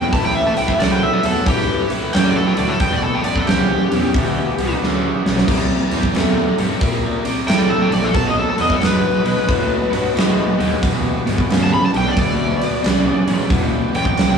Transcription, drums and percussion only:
0.13 kick, open hi-hat
0.57 open hi-hat
0.68 kick
0.80 snare, open hi-hat
1.23 open hi-hat
1.46 kick, open hi-hat
1.90 open hi-hat
2.13 snare, open hi-hat
2.57 open hi-hat
2.80 kick, open hi-hat
3.24 open hi-hat
3.36 kick
3.47 snare, open hi-hat
3.92 open hi-hat
4.14 kick, open hi-hat
4.58 open hi-hat
4.84 snare
5.26 snare
5.38 snare
5.48 kick, crash
5.91 open hi-hat
6.03 kick
6.15 snare, open hi-hat
6.58 open hi-hat
6.81 kick, open hi-hat
7.25 open hi-hat
7.48 snare, open hi-hat
7.92 open hi-hat
8.14 kick, open hi-hat
8.58 open hi-hat
8.70 kick
8.81 snare, open hi-hat
9.26 open hi-hat
9.49 kick, open hi-hat
9.93 open hi-hat
10.17 snare, open hi-hat
10.60 open hi-hat
10.83 kick, open hi-hat
11.27 open hi-hat
11.38 kick
11.50 snare, open hi-hat
11.94 open hi-hat
12.17 kick, open hi-hat
12.62 open hi-hat
12.84 snare, open hi-hat
13.28 open hi-hat
13.50 kick, open hi-hat
13.95 open hi-hat
14.05 kick
14.18 snare, open hi-hat

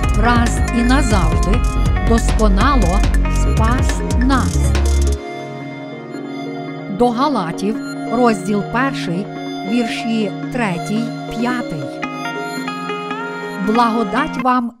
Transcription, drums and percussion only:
0.03 kick, closed hi-hat
0.09 closed hi-hat
0.14 closed hi-hat, mid tom
0.25 claves
0.36 kick
0.46 snare, closed hi-hat, claves
0.57 kick, claves
0.68 closed hi-hat
0.78 claves
0.81 claves
0.84 claves
0.86 closed hi-hat, claves
1.11 kick, closed hi-hat
1.13 closed hi-hat
1.16 closed hi-hat
1.19 closed hi-hat
1.21 closed hi-hat, mid tom
1.24 closed hi-hat
1.27 closed hi-hat
1.29 kick, closed hi-hat
1.43 closed hi-hat
1.53 kick
1.64 closed hi-hat
1.67 closed hi-hat
1.70 closed hi-hat
1.72 closed hi-hat
1.86 kick, closed hi-hat, mid tom
2.07 kick
2.18 closed hi-hat, claves
2.28 kick, snare
2.39 closed hi-hat
2.61 kick, closed hi-hat
2.82 kick, closed hi-hat
2.86 closed hi-hat
2.89 closed hi-hat
2.93 closed hi-hat
2.96 closed hi-hat
3.00 kick, snare, closed hi-hat
3.14 closed hi-hat, claves
3.36 closed hi-hat
3.57 kick, closed hi-hat, mid tom
3.64 closed hi-hat, mid tom, claves
3.71 closed hi-hat
3.78 kick
3.89 snare, closed hi-hat, claves
4.00 claves
4.11 kick, closed hi-hat
4.21 claves
4.32 closed hi-hat
4.35 closed hi-hat
4.37 closed hi-hat
4.40 closed hi-hat
4.43 closed hi-hat
4.45 closed hi-hat
4.48 closed hi-hat
4.51 closed hi-hat
4.53 closed hi-hat
4.64 mid tom
4.75 snare
4.86 closed hi-hat
4.88 closed hi-hat
4.91 closed hi-hat
4.94 closed hi-hat
4.96 closed hi-hat
5.02 closed hi-hat
5.07 closed hi-hat
5.12 closed hi-hat
5.28 closed hi-hat
5.61 closed hi-hat
5.82 closed hi-hat
6.03 closed hi-hat
6.14 open hi-hat
6.25 closed hi-hat
6.57 closed hi-hat
6.78 closed hi-hat
7.00 closed hi-hat
7.32 closed hi-hat
7.43 open hi-hat
7.53 closed hi-hat
7.75 closed hi-hat
7.96 closed hi-hat
8.28 closed hi-hat
8.39 open hi-hat
8.50 closed hi-hat
8.55 closed hi-hat
8.61 closed hi-hat
8.66 closed hi-hat
8.71 closed hi-hat
9.04 closed hi-hat
9.25 closed hi-hat
9.46 closed hi-hat
9.57 open hi-hat
9.68 closed hi-hat
10.00 closed hi-hat
10.21 closed hi-hat
10.43 closed hi-hat
10.86 open hi-hat
10.96 closed hi-hat
11.18 closed hi-hat
11.39 closed hi-hat
11.71 closed hi-hat
11.82 open hi-hat
11.93 closed hi-hat
12.14 closed hi-hat
12.46 closed hi-hat
12.68 closed hi-hat
12.89 closed hi-hat
12.95 closed hi-hat
13.00 closed hi-hat, open hi-hat
13.05 closed hi-hat
13.11 closed hi-hat
13.43 closed hi-hat
13.64 closed hi-hat
13.86 closed hi-hat
14.18 closed hi-hat
14.28 open hi-hat

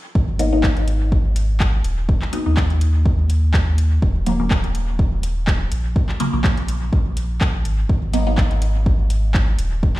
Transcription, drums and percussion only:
0.15 kick
0.39 closed hi-hat
0.64 kick, clap
0.77 closed hi-hat
0.88 closed hi-hat
1.12 kick
1.36 closed hi-hat
1.60 kick, clap
1.84 closed hi-hat
2.09 kick
2.22 clap
2.33 closed hi-hat
2.57 kick, clap
2.70 closed hi-hat
2.81 closed hi-hat
3.06 kick
3.30 closed hi-hat
3.54 kick, clap
3.78 closed hi-hat
4.02 kick
4.26 closed hi-hat
4.51 kick, clap
4.64 closed hi-hat
4.75 closed hi-hat
4.99 kick
5.23 closed hi-hat
5.47 kick, clap
5.72 closed hi-hat
5.96 kick
6.09 clap
6.20 closed hi-hat
6.44 kick, clap
6.57 closed hi-hat
6.68 closed hi-hat
6.93 kick
7.17 closed hi-hat
7.41 kick, clap
7.65 closed hi-hat
7.89 kick
8.14 closed hi-hat
8.38 kick, clap
8.51 closed hi-hat
8.62 closed hi-hat
8.86 kick
9.10 closed hi-hat
9.34 kick, clap
9.59 closed hi-hat
9.83 kick
9.96 clap

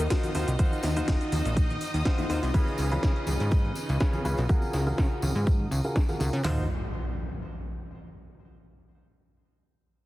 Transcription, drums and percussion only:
0.10 kick, snare, closed hi-hat, tambourine, shaker
0.23 closed hi-hat, tambourine, high conga, shaker
0.35 open hi-hat, tambourine
0.48 closed hi-hat, tambourine, shaker
0.59 kick, closed hi-hat, tambourine, high conga, shaker
0.73 tambourine, shaker
0.83 snare, open hi-hat, tambourine
0.96 closed hi-hat, tambourine, high conga, shaker
1.08 kick, snare, closed hi-hat, tambourine, shaker
1.21 closed hi-hat, shaker
1.32 open hi-hat, tambourine, high conga
1.45 closed hi-hat, tambourine, shaker
1.57 kick, closed hi-hat, tambourine, shaker
1.70 high conga, shaker
1.81 open hi-hat, tambourine
1.94 closed hi-hat, tambourine, shaker
2.05 kick, snare, closed hi-hat, tambourine, shaker
2.19 closed hi-hat, tambourine, high conga, shaker
2.30 open hi-hat, tambourine
2.43 closed hi-hat, tambourine, shaker
2.54 kick, closed hi-hat, tambourine, high conga, shaker
2.68 tambourine, shaker
2.78 open hi-hat, tambourine
2.91 closed hi-hat, tambourine, high conga, shaker
3.03 kick, snare, closed hi-hat, tambourine, shaker
3.16 closed hi-hat, shaker
3.27 open hi-hat, tambourine, high conga
3.40 closed hi-hat, tambourine, shaker
3.51 kick, closed hi-hat, tambourine, shaker
3.65 high conga, shaker
3.75 open hi-hat, tambourine
3.89 closed hi-hat, tambourine, shaker
4.00 kick, snare, closed hi-hat, tambourine, shaker
4.13 closed hi-hat, tambourine, high conga, shaker
4.25 open hi-hat, tambourine
4.38 closed hi-hat, tambourine, shaker
4.49 kick, closed hi-hat, tambourine, high conga, shaker
4.62 tambourine, shaker
4.73 snare, open hi-hat, tambourine
4.86 closed hi-hat, tambourine, high conga, shaker
4.98 kick, snare, closed hi-hat, tambourine
5.11 closed hi-hat, shaker
5.22 open hi-hat, tambourine, high conga
5.36 closed hi-hat, tambourine, shaker
5.47 kick, closed hi-hat, tambourine
5.59 high conga, shaker
5.71 open hi-hat, tambourine
5.84 closed hi-hat, tambourine, shaker
5.96 kick, snare, closed hi-hat, tambourine
6.08 closed hi-hat, tambourine, high conga
6.20 open hi-hat, tambourine
6.33 closed hi-hat, tambourine
6.44 snare, floor tom, open hi-hat

